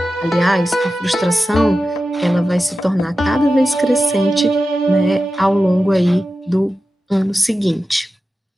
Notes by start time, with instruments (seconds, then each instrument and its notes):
Already playing: five-string banjo B4, violin section B4
0.32 five-string banjo A4, tombak ka
0.71 violin section B4, five-string banjo B4
1.12 violin section A4, five-string banjo A4, tombak tek
1.53 violin section D4, five-string banjo D4, tombak dum
1.96 tombak tek
2.17 tombak ka
2.37 tombak tek
2.58 tombak ka
2.79 tombak tek
2.99 tombak ka
3.18 violin section D4, five-string banjo D4, tombak dum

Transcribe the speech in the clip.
Aliás, a frustração ela vai se tornar cada vez crescente, né, ao longo aí do ano seguinte.